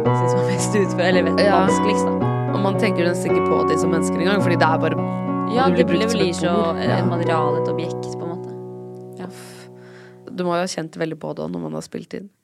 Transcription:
0.05 1.12 B2 medium
0.05 1.66 B4 medium
0.33 0.57 D#4 soft
0.58 1.65 F#3 medium
0.58 0.84 D#4 soft
0.85 1.39 D#4 soft
1.12 2.20 F#2 medium
1.12 2.17 C#4 soft
1.40 1.66 D#4 soft
1.66 2.17 F#3 medium
1.66 1.93 D#4 soft
1.66 2.21 B4 medium
1.94 2.17 D#4 soft
2.20 3.28 B2 medium
2.20 3.28 G#4 medium
2.48 3.55 C#4 soft
2.74 3.82 F#3 medium
3.28 4.39 F#2 medium
3.28 6.51 F#4 medium
3.57 4.36 C#4 soft
3.82 4.97 F#3 medium
4.38 5.57 B2 medium
4.38 4.67 C#4 soft
4.68 5.26 C#4 soft
4.97 6.18 F#3 medium
5.27 5.87 C#4 soft
5.56 6.85 F#2 soft
5.88 6.82 C#4 soft
6.19 6.81 F#3 soft
6.53 7.25 F#4 soft
6.85 10.70 B2 soft
6.96 10.80 F#3 soft
7.05 10.89 B3 soft
7.15 11.00 D#4 soft
7.26 11.06 B4 soft

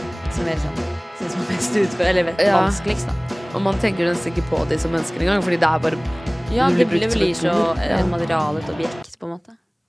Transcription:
0.00 0.11 E2 medium
0.00 1.99 G#4 medium
0.00 1.99 B4 medium
0.00 1.99 E5 medium
0.12 0.23 E2 medium
0.12 tambourine medium
0.22 0.33 A2 loud
0.22 kick loud
0.34 0.42 E2 loud
0.34 kick loud
0.34 snare loud
0.34 tambourine soft
0.34 crash medium
0.44 muted distorted electric guitar stroke medium
0.44 tambourine medium
0.53 0.64 D3 loud
0.53 kick loud
0.53 tambourine medium
0.65 muted distorted electric guitar stroke medium
0.65 tambourine soft
0.74 0.92 E2 medium
0.74 snare loud
0.74 tambourine medium
0.74 crash medium
0.98 tambourine soft
1.19 snare medium
1.19 tambourine soft
1.29 snare medium
1.29 tambourine soft
1.39 snare medium
1.39 tambourine medium
1.49 1.60 A2 loud
1.49 snare medium
1.49 tambourine soft
1.60 1.81 B2 loud
1.60 snare medium
1.60 tambourine loud
1.72 snare medium
1.82 1.92 A2 loud
1.82 snare loud
1.82 tambourine medium
1.92 2.03 B2 loud
1.92 snare medium
2.00 2.23 E2 medium
2.00 4.94 G#4 medium
2.00 4.96 B4 medium
2.00 4.96 E5 medium
2.00 kick loud
2.00 snare loud
2.00 crash medium
2.04 2.24 B2 loud
2.04 2.24 E3 loud
2.25 2.44 E2 medium
2.25 2.44 B2 medium
2.45 2.65 E2 medium
2.45 2.65 B2 medium
2.45 snare loud
2.45 tambourine medium
2.45 crash medium
2.66 2.86 E2 medium
2.66 2.87 B2 medium
2.66 2.87 E3 loud
2.66 kick medium
2.66 tambourine medium
2.87 3.07 E2 medium
2.87 3.07 B2 medium
2.87 kick loud
2.87 snare loud
2.87 tambourine medium
2.87 crash medium
3.08 3.27 E2 medium
3.08 3.28 B2 medium
3.08 kick medium
3.08 tambourine medium
3.28 3.49 E2 medium
3.28 3.49 B2 medium
3.28 3.50 E3 medium
3.28 snare loud
3.28 tambourine loud
3.28 crash medium
3.50 3.70 E2 medium
3.50 3.70 B2 medium
3.50 tambourine medium
3.71 3.90 E2 medium
3.71 3.91 B2 medium
3.71 kick loud
3.71 snare loud
3.71 crash medium
3.92 4.11 E2 medium
3.92 4.11 B2 medium
3.92 4.14 E3 loud
4.12 4.33 E2 medium
4.12 4.33 B2 medium
4.12 snare loud
4.12 tambourine medium
4.12 crash medium
4.34 4.54 E2 medium
4.34 4.54 B2 medium
4.34 kick medium
4.34 tambourine medium
4.55 4.74 E2 medium
4.55 4.75 B2 medium
4.55 kick loud
4.55 snare loud
4.55 tambourine medium
4.55 crash medium
4.75 4.97 E2 medium
4.75 4.95 B2 medium
4.75 4.98 E3 medium
4.75 kick medium
4.75 tambourine medium
4.97 5.18 B2 medium
4.97 5.19 F#3 loud
4.97 5.20 B3 loud
4.97 snare loud
4.97 tambourine loud
4.97 crash medium
5.19 5.40 D3 medium
5.19 5.41 A3 loud
5.19 5.41 D4 medium
5.19 kick loud
5.19 tambourine medium
5.38 5.62 E2 medium
5.38 8.34 E4 medium
5.38 8.35 G#4 medium
5.38 8.35 B4 medium
5.38 crash medium
5.42 5.62 B2 loud
5.42 5.62 E3 loud
5.42 snare loud
5.63 5.82 E2 medium
5.63 5.82 B2 medium
5.83 6.03 E2 medium
5.83 6.04 B2 medium
5.83 snare loud
5.83 tambourine medium
5.83 crash medium
6.05 6.25 E2 medium
6.05 6.25 B2 medium
6.05 6.26 E3 loud
6.05 kick medium
6.05 tambourine medium
6.26 6.46 E2 medium
6.26 6.46 B2 medium
6.26 kick loud
6.26 snare loud
6.26 tambourine medium
6.26 crash medium
6.46 6.67 E2 medium
6.46 6.67 B2 medium
6.46 kick medium
6.46 tambourine medium
6.68 6.90 E2 medium
6.68 6.90 B2 medium
6.68 6.90 E3 loud
6.68 snare loud
6.68 tambourine medium
6.68 crash medium
6.91 7.10 E2 medium
6.91 7.10 B2 medium
6.91 tambourine medium
7.11 7.31 E2 medium
7.11 7.31 B2 medium
7.11 kick loud
7.11 snare loud
7.11 tambourine soft
7.11 crash medium
7.32 7.52 E2 medium
7.32 7.52 B2 medium
7.32 7.54 E3 loud
7.32 tambourine soft
7.53 7.73 E2 medium
7.53 7.73 B2 medium
7.53 tambourine medium
7.53 crash medium
7.57 snare loud
7.74 7.94 E2 medium
7.74 7.95 B2 medium
7.74 kick medium
7.74 tambourine medium
7.96 8.16 E2 medium
7.96 8.17 B2 medium
7.96 kick loud
7.96 snare medium
7.96 tambourine medium
8.17 8.38 E2 medium
8.17 8.39 B2 loud
8.17 8.39 E3 loud
8.17 high tom medium
8.17 tambourine medium
8.30 high tom medium
8.39 8.59 G2 medium
8.39 8.58 D3 medium
8.39 8.59 G3 medium
8.39 mid tom medium
8.39 tambourine loud
8.59 8.80 D3 medium
8.59 8.80 A3 medium
8.59 8.81 D4 loud
8.59 floor tom medium
8.59 tambourine medium
8.73 floor tom medium
8.81 9.02 E2 medium
8.81 9.02 B2 loud
8.81 9.02 E3 medium
8.81 9.03 E4 medium
8.81 snare loud
8.81 crash medium
8.86 9.03 G#4 medium
8.86 9.03 B4 medium

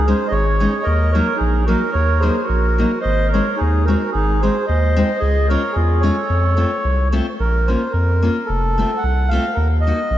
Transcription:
0.00 0.14 C#2 loud
0.06 0.19 G#3 medium
0.06 0.19 C#4 medium
0.06 0.20 D#4 medium
0.06 0.24 G#4 medium
0.06 0.27 C5 medium
0.28 0.67 G#1 medium
0.28 0.81 G#4 medium
0.28 0.30 C5 medium
0.28 0.34 D#5 medium
0.32 0.87 C#5 loud
0.60 0.72 G#3 medium
0.60 0.72 C#4 medium
0.60 0.72 D#4 medium
0.83 1.22 D#2 medium
0.83 1.11 A#4 medium
0.83 1.14 D#5 loud
1.12 1.26 F#3 medium
1.12 1.27 A#3 medium
1.12 1.27 D#4 medium
1.12 1.36 A#4 medium
1.12 1.37 C#5 medium
1.36 1.64 D#4 medium
1.36 1.65 G#4 medium
1.40 1.76 A#1 medium
1.64 1.80 F#3 medium
1.64 1.80 A#3 medium
1.64 1.91 F#4 medium
1.64 1.95 A#4 medium
1.69 1.80 D#4 medium
1.91 2.30 D#2 medium
1.91 2.19 A#4 medium
1.91 2.23 C#5 loud
2.19 2.35 F#3 medium
2.19 2.35 A#3 medium
2.19 2.35 D#4 medium
2.19 2.43 G#4 medium
2.19 2.46 C5 medium
2.43 2.98 F#4 medium
2.43 2.99 A#4 medium
2.49 2.85 A#1 medium
2.78 2.90 F#3 medium
2.78 2.91 A#3 medium
2.78 2.91 D#4 medium
3.01 3.27 C5 medium
3.01 3.30 D#5 medium
3.05 3.41 G#1 medium
3.28 3.55 A#4 medium
3.32 3.45 G#3 medium
3.32 3.46 C4 medium
3.32 3.46 D#4 medium
3.32 3.60 C#5 medium
3.56 3.85 D#4 medium
3.56 3.85 G#4 medium
3.61 3.96 D#2 medium
3.84 4.00 G#3 medium
3.84 4.12 F#4 medium
3.84 4.10 A#4 medium
3.89 4.00 C4 soft
3.89 4.01 D#4 medium
4.12 4.50 G#1 medium
4.12 4.40 D#4 medium
4.12 4.42 G#4 medium
4.41 4.54 G#3 medium
4.41 4.55 C4 medium
4.41 4.55 D#4 medium
4.41 4.65 G#4 medium
4.41 4.66 C5 medium
4.66 5.04 D#2 medium
4.66 5.17 C5 medium
4.66 5.17 D#5 medium
4.96 5.08 G#3 medium
4.96 5.08 C4 medium
4.96 5.08 D#4 medium
5.18 5.57 C#2 medium
5.18 5.47 G#4 medium
5.18 5.49 D#5 medium
5.49 5.62 G#3 medium
5.49 5.62 C#4 medium
5.49 5.62 F4 medium
5.49 5.73 A#4 medium
5.49 5.76 C#5 medium
5.72 6.11 E2 medium
5.72 6.02 F4 medium
5.72 6.03 G#4 medium
6.00 6.15 G#3 medium
6.00 6.15 C#4 medium
6.00 6.15 F4 medium
6.00 7.10 A4 medium
6.00 7.08 C#5 medium
6.30 6.66 F2 medium
6.57 6.69 A3 medium
6.57 6.70 C4 medium
6.57 6.70 F4 medium
6.85 7.21 C2 medium
7.12 7.25 A3 medium
7.12 7.25 C4 medium
7.12 7.26 F4 medium
7.40 7.76 A#1 medium
7.40 7.70 A#4 medium
7.67 7.80 A#3 soft
7.67 7.81 C#4 soft
7.67 7.81 F4 medium
7.67 7.92 C5 medium
7.92 8.30 F2 medium
7.92 8.50 A#4 medium
8.22 8.35 A#3 medium
8.22 8.35 C#4 soft
8.22 8.36 F4 medium
8.46 8.85 F1 medium
8.46 9.04 A4 medium
8.78 8.90 A3 medium
8.78 8.90 C4 medium
8.78 8.90 F4 medium
8.97 9.30 F#5 medium
9.04 9.39 C2 medium
9.29 9.44 A3 medium
9.29 9.57 F5 medium
9.33 9.44 C4 medium
9.33 9.44 F4 medium
9.54 9.93 D#2 medium
9.54 9.68 A#4 medium
9.81 10.18 D#5 medium
9.87 9.99 A#3 medium
9.87 9.99 D#4 soft
9.87 9.99 F#4 medium
10.11 10.18 A#1 medium

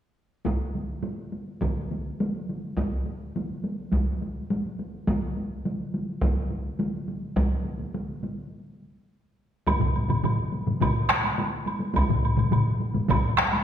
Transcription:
0.45 taiko medium
0.45 taiko high medium
0.60 taiko high soft
0.75 taiko high soft
1.03 taiko high medium
1.18 taiko high soft
1.32 taiko high soft
1.47 taiko high soft
1.61 taiko medium
1.61 taiko high medium
1.77 taiko high soft
1.91 taiko high soft
2.06 taiko high soft
2.20 taiko high medium
2.35 taiko high soft
2.49 taiko high soft
2.64 taiko high soft
2.77 taiko medium
2.77 taiko high medium
2.92 taiko high soft
3.06 taiko high soft
3.36 taiko high medium
3.50 taiko high soft
3.64 taiko high soft
3.93 taiko medium
3.93 taiko high medium
4.08 taiko high soft
4.22 taiko high soft
4.36 taiko high soft
4.50 taiko high medium
4.66 taiko high soft
4.79 taiko high soft
4.94 taiko high soft
5.07 taiko medium
5.07 taiko high medium
5.23 taiko high soft
5.37 taiko high soft
5.65 taiko high medium
5.80 taiko high soft
5.94 taiko high soft
6.09 taiko high soft
6.21 taiko medium
6.21 taiko high medium
6.37 taiko high soft
6.50 taiko high soft
6.65 taiko high soft
6.80 taiko high medium
6.94 taiko high soft
7.08 taiko high soft
7.23 taiko high soft
7.37 taiko medium
7.37 taiko high medium
7.52 taiko high soft
7.65 taiko high soft
7.79 taiko high soft
7.94 taiko high medium
8.09 taiko high soft
8.24 taiko high soft
8.38 taiko high soft
9.67 taiko medium
9.67 taiko high medium
9.67 high woodblock soft
9.80 taiko low-mid medium
9.80 taiko mid medium
9.96 taiko high soft
9.96 high woodblock soft
10.09 taiko low-mid medium
10.09 taiko mid medium
10.09 taiko high soft
10.09 high woodblock soft
10.23 taiko low-mid medium
10.23 taiko mid medium
10.23 taiko high soft
10.23 high woodblock soft
10.52 taiko high soft
10.66 taiko low-mid medium
10.66 taiko mid medium
10.66 taiko high soft
10.80 taiko medium
10.80 taiko low-mid medium
10.80 taiko mid medium
10.80 taiko high medium
10.80 high woodblock soft
11.09 taiko rim medium
11.09 taiko high soft
11.24 taiko high soft
11.24 high woodblock soft
11.38 taiko high medium
11.38 high woodblock soft
11.66 taiko high soft
11.66 high woodblock soft
11.80 taiko high soft
11.94 taiko medium
11.94 taiko high medium
11.94 high woodblock soft
12.09 taiko low-mid medium
12.09 taiko mid medium
12.23 taiko high soft
12.23 high woodblock soft
12.37 taiko low-mid medium
12.37 taiko mid medium
12.37 taiko high soft
12.37 high woodblock soft
12.52 taiko low-mid medium
12.52 taiko mid medium
12.52 taiko high medium
12.52 high woodblock soft
12.80 taiko high soft
12.94 taiko low-mid medium
12.94 taiko mid medium
12.94 taiko high soft
13.09 taiko loud
13.09 taiko low-mid medium
13.09 taiko mid medium
13.09 taiko high medium
13.09 high woodblock medium
13.37 taiko rim medium
13.37 taiko high soft
13.53 taiko high soft
13.53 high woodblock soft

